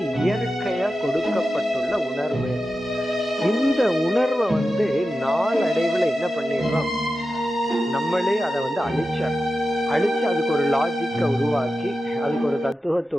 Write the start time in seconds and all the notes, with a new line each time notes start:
Already playing: B3 G#4 E5
0.16 B1 B2 B3 G#4 F#5
0.72 E5
1.26 G#3 D#4 G#4 B4
2.33 B1 B2 D#5
3.42 G#3 D#4 G#4 B4
4.50 C#2 A#3 A#4 C#5
5.06 E5
5.56 A#3 C#4 E4 A#4
6.62 D2 C6
7.18 A#5
7.71 A#3 F4 G#4 A#4
8.84 D#2 A#3 A#4 G5
10.00 A#3 D#4 G4 A#4
11.17 A#1 A#2
12.33 A#3 D#4 G4 A#4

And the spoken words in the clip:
இயற்கையா கொடுக்கப்பட்டுள்ள உணர்வு. இந்த உணர்வை வந்து நாளடைவுல என்ன பண்ணிடுறோம்? நம்மளே அதை வந்து அழிச்சிடறோம். அழிச்சு அதுக்கு ஒரு லாஜிக்க உருவாக்கி அதுக்கு ஒரு தத்துவத்தை